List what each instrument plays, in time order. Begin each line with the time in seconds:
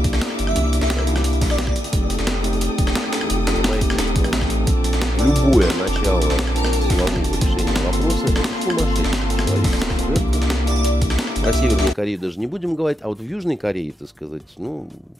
Already playing: sub bass C2, tine electric piano A#3 D4 E4 G4, string section A#3 E5 D6
0.04 kick, closed hi-hat
0.13 cross-stick, snare, closed hi-hat
0.21 snare, closed hi-hat
0.30 cross-stick
0.39 sub bass G1, closed hi-hat
0.47 digital synth lead E5, cross-stick
0.54 sub bass C2, tine electric piano A#3 D4 E4 G4, closed hi-hat
0.73 closed hi-hat
0.81 sub bass C2, digital synth lead E5, snare, closed hi-hat
0.90 snare, closed hi-hat
0.99 cross-stick
1.06 tine electric piano A#3 D4 E4 G4, closed hi-hat
1.16 cross-stick, snare, closed hi-hat
1.24 closed hi-hat
1.33 closed hi-hat
1.41 sub bass A#1, kick, snare, closed hi-hat, open hi-hat
1.50 digital synth lead D5, cross-stick, snare, closed hi-hat
1.58 snare, closed hi-hat
1.67 kick, cross-stick
1.76 string section A4 G5 D#6, closed hi-hat
1.84 closed hi-hat
1.92 sub bass F1, tine electric piano A3 C4 D#4 G4, kick, closed hi-hat
2.10 closed hi-hat
2.19 sub bass F1, snare, closed hi-hat
2.27 snare, closed hi-hat
2.43 tine electric piano A3 C4 D#4 G4, closed hi-hat
2.53 closed hi-hat
2.61 closed hi-hat
2.78 sub bass D#1, kick, closed hi-hat
2.87 cross-stick, snare, closed hi-hat
2.95 snare, closed hi-hat
3.04 cross-stick
3.13 snare, closed hi-hat
3.21 cross-stick
3.29 sub bass F1, tine electric piano A3 C4 D#4 G4, closed hi-hat
3.47 snare, closed hi-hat
3.56 sub bass F1, closed hi-hat
3.64 snare, closed hi-hat
3.73 cross-stick, closed hi-hat
3.80 tine electric piano A3 C4 D#4 G4, kick, closed hi-hat
3.90 cross-stick, snare
3.98 sub bass D#1, snare, closed hi-hat
4.07 closed hi-hat
4.16 sub bass A1, kick, closed hi-hat
4.24 cross-stick, closed hi-hat
4.32 tine electric piano A3 C4 D#4 A4, snare, closed hi-hat
4.41 kick, cross-stick, snare
4.50 closed hi-hat
4.66 sub bass A#1, string section A#3 A5 D6, tine electric piano C4 D4 F4 A4, kick, closed hi-hat
4.84 closed hi-hat
4.93 snare, closed hi-hat
5.02 snare, closed hi-hat
5.17 tine electric piano C4 D4 F4 A4, digital synth lead D5, closed hi-hat
5.27 closed hi-hat
5.36 closed hi-hat
5.53 kick, closed hi-hat
5.61 digital synth lead C5, cross-stick, snare, closed hi-hat
5.70 digital synth lead C5, snare, closed hi-hat
5.79 cross-stick
5.87 sub bass F1, closed hi-hat
5.96 cross-stick
6.03 sub bass A#1, tine electric piano C4 D4 F4 A4, closed hi-hat
6.22 closed hi-hat
6.30 sub bass A#1, snare, closed hi-hat
6.39 snare, closed hi-hat
6.47 cross-stick
6.54 tine electric piano C4 D4 F4 A5, digital synth lead A#4, closed hi-hat
6.64 cross-stick, snare, closed hi-hat
6.73 closed hi-hat
6.81 closed hi-hat
6.90 sub bass F1, kick, snare, closed hi-hat, open hi-hat
6.99 cross-stick, snare, closed hi-hat
7.07 snare, closed hi-hat
7.16 kick, cross-stick
7.24 closed hi-hat
7.33 closed hi-hat
7.40 sub bass G1, tine electric piano A#3 C4 F4 A4, string section F5 C6, kick, closed hi-hat
7.59 closed hi-hat
7.67 sub bass G1, snare, closed hi-hat
7.76 snare, closed hi-hat
7.92 tine electric piano A#3 C4 F4 A4, closed hi-hat
8.01 closed hi-hat
8.10 closed hi-hat
8.27 sub bass F1, kick, closed hi-hat
8.36 cross-stick, snare, closed hi-hat
8.44 snare, closed hi-hat
8.53 cross-stick
8.61 closed hi-hat
8.70 cross-stick
8.77 sub bass G1, tine electric piano A#3 C4 F4 A4, closed hi-hat
8.96 closed hi-hat
9.04 sub bass G1, snare, closed hi-hat
9.13 snare, closed hi-hat
9.22 cross-stick
9.28 tine electric piano A#3 C4 F4 A4, closed hi-hat
9.39 cross-stick, snare, closed hi-hat
9.47 sub bass G2, closed hi-hat
9.56 closed hi-hat
9.64 sub bass D1, kick, snare, closed hi-hat, open hi-hat
9.73 cross-stick, snare, closed hi-hat
9.81 tine electric piano A#3 C4 F4 A#4, snare, closed hi-hat
9.90 kick, cross-stick, snare
9.99 closed hi-hat
10.14 sub bass C2, tine electric piano A#3 D4 E4 G4, string section E5 D6, kick, closed hi-hat
10.33 closed hi-hat
10.42 snare, closed hi-hat
10.50 snare, closed hi-hat
10.66 tine electric piano A#3 D4 E4 G4, digital synth lead D5, closed hi-hat
10.76 closed hi-hat
10.84 closed hi-hat
11.02 kick, closed hi-hat
11.10 cross-stick, snare, closed hi-hat
11.19 snare, closed hi-hat
11.27 cross-stick
11.36 sub bass G1, closed hi-hat
11.44 digital synth lead E5, cross-stick
11.51 sub bass C2, tine electric piano A#3 D4 E4 G4, closed hi-hat
11.70 closed hi-hat
11.79 sub bass C2, digital synth lead E5, snare, closed hi-hat
11.87 snare, closed hi-hat